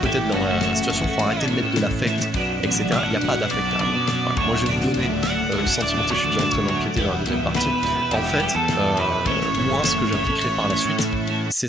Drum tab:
RD |x-x-x-x-x-x-x---|x-x-x-x-x-x-x-x-|x-x-x-x-x-x-x-x-|x-x-x-x-x-x-x-x-|
SD |----o-------o-oo|----o-------o---|-o--o-------o---|----o-------o---|
BD |o------o-----o--|o-------------o-|-------o-----o--|o---------------|

RD |x-x-x-x-x-x-x-x-|
SD |-o--o-------o---|
BD |o------o-----o--|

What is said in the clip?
peut-être dans la, situation, faut arrêter de mettre de l'affect, etc. Il n'y a pas d'affect à avoir. Moi, je vais vous donner euh, le sentiment, je suis déjà en train d'empiéter dans la deuxième partie. En fait, euh, moi, ce que j'appliquerai par la suite, c'est